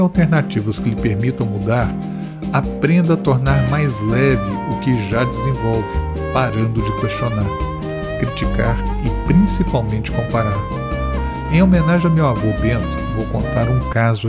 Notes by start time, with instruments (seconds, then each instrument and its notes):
0.14 nylon-string guitar D#3 G3 C4 F4, kick, snare
0.35 cross-stick, snare
0.57 snare
0.77 nylon-string guitar G3 C4 F4, kick, snare
0.96 nylon-string guitar A#2, kick, cross-stick, snare
1.19 snare
1.39 nylon-string guitar G3 C4 F4, snare
1.60 kick, snare
1.81 nylon-string guitar D#3 G3 C4 F4, kick, cross-stick, snare
2.01 snare
2.22 snare
2.42 nylon-string guitar G3 C4 F4, kick, cross-stick, snare
2.63 nylon-string guitar A#2, kick, snare
2.84 snare
3.04 nylon-string guitar G3 C4 F4, cross-stick, snare
3.25 kick, snare
3.46 upright bass D#2, nylon-string guitar D#3 G3 D4 F4, kick, snare, crash
3.51 erhu D#5
3.67 erhu D5, cross-stick, snare
3.88 snare
3.92 erhu C5
4.08 upright bass A#1, nylon-string guitar G3 D4 F4, erhu D5, kick, snare
4.28 upright bass A#1, nylon-string guitar A#2, kick, cross-stick, snare
4.50 snare
4.54 erhu A#4
4.70 upright bass A#1, nylon-string guitar G3 D4 F4, snare
4.91 kick, snare
5.11 upright bass A#1, nylon-string guitar A#2 G#3 C#4 D#4, kick, cross-stick, snare
5.15 erhu C5
5.33 snare
5.37 erhu C5
5.53 erhu A#4, snare
5.73 upright bass F2, nylon-string guitar C#4 G4 C5, erhu A#4, kick, cross-stick, snare
5.94 upright bass D#2, nylon-string guitar D#3, kick, snare
6.15 nylon-string guitar C#4 G4, erhu C#5, snare
6.35 upright bass A#1, cross-stick, snare
6.57 kick, snare
6.77 upright bass G#1, nylon-string guitar G#3 D#4 G4 C5, erhu C5, kick, snare
6.98 erhu D5, cross-stick, snare
7.19 snare
7.40 upright bass D#2, nylon-string guitar D#4 G4 C5, kick, snare
7.45 erhu C5
7.60 upright bass D#2, nylon-string guitar D#3, kick, cross-stick, snare
7.81 nylon-string guitar D#4 G4 C5, erhu D#5, snare
8.01 upright bass G#1, snare
8.22 kick, snare
8.27 erhu C#5
8.42 upright bass G1, nylon-string guitar G3 C#4 F4 A#4, kick, cross-stick, snare
8.64 erhu A#4, snare
8.85 erhu G#4, snare
9.05 upright bass G1, nylon-string guitar A#3 E4 G#4, erhu A#4, kick, cross-stick, snare
9.26 upright bass F#1, nylon-string guitar F#3, kick, snare
9.47 snare
9.67 upright bass C#2, nylon-string guitar A#3 E4 G#4, cross-stick, snare
9.88 kick, snare
10.08 upright bass F1, nylon-string guitar F3 A#3 D#4 G#4, kick, snare
10.13 erhu D#5
10.29 cross-stick, snare
10.35 erhu D5
10.50 snare
10.55 erhu C5
10.70 upright bass C2, nylon-string guitar A#3 D#4 G#4, kick, snare
10.76 erhu D5
10.91 upright bass C2, nylon-string guitar C3, kick, cross-stick, snare
11.12 nylon-string guitar A#3 D#4 G#4, snare
11.19 erhu A#4
11.32 upright bass C2, snare
11.52 nylon-string guitar F3 C4 E4, kick, snare
11.73 upright bass D2, nylon-string guitar D3, kick, cross-stick, snare
11.79 erhu C5
11.95 erhu C5, snare
12.16 snare
12.20 erhu C5
12.35 upright bass A1, nylon-string guitar F3 B3 D#4, kick, cross-stick, snare
12.39 erhu D#5
12.56 upright bass C#2, nylon-string guitar C#3, kick, snare
12.77 nylon-string guitar F3 B3 D#4, snare
12.83 erhu C#5
12.98 upright bass G#1, cross-stick, snare
13.18 kick, snare
13.39 upright bass C2, nylon-string guitar C3 D#3 A#3 D4, kick, snare
13.44 erhu D#5
13.60 erhu D5, cross-stick, snare
13.81 erhu C5, snare